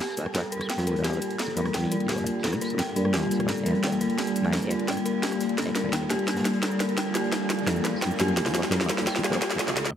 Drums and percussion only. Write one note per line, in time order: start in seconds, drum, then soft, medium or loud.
0.08 snare soft
0.17 closed hi-hat medium
0.17 cabasa medium
0.26 cross-stick soft
0.35 kick medium
0.35 snare loud
0.35 snare soft
0.35 closed hi-hat loud
0.35 closed hi-hat medium
0.43 snare soft
0.52 closed hi-hat medium
0.52 cabasa medium
0.61 cross-stick medium
0.61 closed hi-hat soft
0.69 kick loud
0.69 snare soft
0.69 closed hi-hat medium
0.78 snare loud
0.78 closed hi-hat medium
0.78 cabasa soft
0.87 snare soft
0.87 closed hi-hat medium
0.87 cabasa medium
0.96 closed hi-hat medium
1.04 kick loud
1.04 snare loud
1.04 snare soft
1.04 closed hi-hat medium
1.13 snare medium
1.13 cabasa soft
1.21 closed hi-hat medium
1.21 cabasa medium
1.30 closed hi-hat soft
1.39 kick loud
1.39 snare medium
1.39 closed hi-hat medium
1.49 snare medium
1.57 closed hi-hat medium
1.57 cabasa medium
1.65 cross-stick medium
1.65 closed hi-hat soft
1.74 kick loud
1.74 snare soft
1.74 snare loud
1.74 closed hi-hat medium
1.84 snare medium
1.92 closed hi-hat medium
1.92 cabasa medium
2.00 closed hi-hat soft
2.09 kick loud
2.09 snare medium
2.09 closed hi-hat medium
2.18 closed hi-hat soft
2.18 cabasa soft
2.26 closed hi-hat medium
2.26 cabasa medium
2.44 kick medium
2.44 snare medium
2.44 snare loud
2.44 closed hi-hat medium
2.53 cross-stick soft
2.53 snare soft
2.53 cabasa soft
2.61 closed hi-hat medium
2.61 cabasa medium
2.70 closed hi-hat soft
2.78 kick loud
2.78 snare medium
2.78 closed hi-hat medium
2.87 snare soft
2.96 closed hi-hat medium
2.96 cabasa medium
3.05 cross-stick medium
3.13 kick loud
3.13 snare loud
3.13 snare medium
3.13 closed hi-hat medium
3.22 snare medium
3.31 closed hi-hat medium
3.31 cabasa medium
3.40 cross-stick medium
3.40 closed hi-hat soft
3.49 kick loud
3.49 snare medium
3.49 closed hi-hat medium
3.57 cabasa soft
3.66 closed hi-hat medium
3.66 cabasa medium
3.75 closed hi-hat soft
3.84 kick loud
3.84 snare medium
3.84 snare loud
3.84 closed hi-hat medium
3.92 snare soft
3.92 cabasa soft
4.01 closed hi-hat medium
4.01 cabasa medium
4.10 closed hi-hat soft
4.18 kick loud
4.18 snare medium
4.18 closed hi-hat medium
4.27 snare soft
4.27 closed hi-hat soft
4.27 cabasa soft
4.36 closed hi-hat medium
4.36 cabasa medium
4.44 cross-stick soft
4.44 closed hi-hat soft
4.53 kick loud
4.53 snare loud
4.53 snare medium
4.53 closed hi-hat medium
4.62 snare soft
4.62 cabasa soft
4.70 closed hi-hat medium
4.70 cabasa medium
4.79 closed hi-hat soft
4.88 kick loud
4.88 snare medium
4.88 closed hi-hat medium
4.88 closed hi-hat loud
4.97 cross-stick soft
4.97 cabasa soft
5.05 closed hi-hat medium
5.05 cabasa medium
5.22 kick loud
5.22 snare loud
5.22 snare medium
5.22 closed hi-hat medium
5.31 cross-stick soft
5.31 snare soft
5.31 cabasa soft
5.41 closed hi-hat medium
5.41 cabasa medium
5.49 closed hi-hat soft
5.58 kick medium
5.58 snare medium
5.58 closed hi-hat medium
5.67 snare soft
5.75 snare medium
5.75 closed hi-hat medium
5.75 cabasa medium
5.92 kick loud
5.92 snare loud
5.92 snare medium
5.92 closed hi-hat medium
6.01 snare soft
6.10 snare medium
6.10 closed hi-hat medium
6.10 cabasa medium
6.19 closed hi-hat soft
6.28 kick loud
6.28 snare medium
6.28 closed hi-hat medium
6.36 snare loud
6.36 closed hi-hat medium
6.36 cabasa soft
6.45 snare soft
6.45 snare medium
6.45 closed hi-hat medium
6.45 cabasa medium
6.53 closed hi-hat medium
6.62 kick medium
6.62 snare medium
6.62 snare loud
6.62 closed hi-hat medium
6.71 snare medium
6.71 cabasa soft
6.80 snare medium
6.80 closed hi-hat medium
6.80 cabasa medium
6.89 closed hi-hat soft
6.97 kick loud
6.97 snare medium
6.97 closed hi-hat medium
7.06 snare soft
7.15 snare medium
7.15 closed hi-hat medium
7.15 cabasa medium
7.24 closed hi-hat soft
7.32 kick loud
7.32 snare medium
7.32 snare loud
7.32 closed hi-hat medium
7.41 snare soft
7.50 snare medium
7.50 closed hi-hat medium
7.50 cabasa medium
7.59 closed hi-hat soft
7.67 kick loud
7.67 snare medium
7.67 closed hi-hat medium
7.76 closed hi-hat soft
7.76 cabasa soft
7.84 snare medium
7.84 closed hi-hat medium
7.84 cabasa medium
8.02 kick loud
8.02 snare medium
8.02 snare loud
8.02 closed hi-hat medium
8.11 snare soft
8.11 cabasa soft
8.20 snare medium
8.20 closed hi-hat medium
8.20 cabasa medium
8.28 closed hi-hat soft
8.37 kick loud
8.37 snare medium
8.37 closed hi-hat medium
8.37 closed hi-hat loud
8.46 snare medium
8.46 snare soft
8.55 snare medium
8.55 closed hi-hat medium
8.55 cabasa medium
8.63 snare medium
8.72 kick loud
8.72 snare medium
8.72 snare loud
8.72 closed hi-hat loud
8.72 closed hi-hat medium
8.80 snare medium
8.89 snare loud
8.89 closed hi-hat medium
8.89 cabasa medium
8.98 snare medium
8.98 closed hi-hat soft
9.07 kick loud
9.07 snare loud
9.07 closed hi-hat loud
9.07 closed hi-hat medium
9.16 snare medium
9.16 cabasa soft
9.24 snare loud
9.24 closed hi-hat medium
9.24 cabasa medium
9.33 snare medium
9.33 closed hi-hat soft
9.42 kick loud
9.42 snare loud
9.42 closed hi-hat loud
9.42 closed hi-hat medium
9.50 snare medium
9.50 cabasa soft
9.59 snare loud
9.59 closed hi-hat medium
9.59 cabasa medium
9.67 snare medium
9.67 closed hi-hat soft
9.76 kick loud
9.76 snare loud
9.76 closed hi-hat medium
9.76 closed hi-hat loud
9.85 snare soft
9.85 snare medium
9.85 closed hi-hat soft
9.85 cabasa soft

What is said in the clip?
også etter hvert på sporet av et gammelt videoarkiv som kona hans har lagd, Eda, nei, Eka. Eka Ingebrigtsen. Eh, som film, var filma på Super 8-kamera